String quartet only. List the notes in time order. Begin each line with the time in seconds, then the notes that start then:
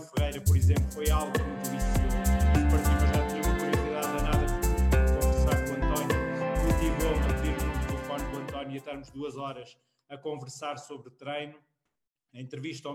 0.16 G3
0.84 C4
1.22 F4 A4
4.91 E3
5.43 A3
6.23 D4
6.53 G4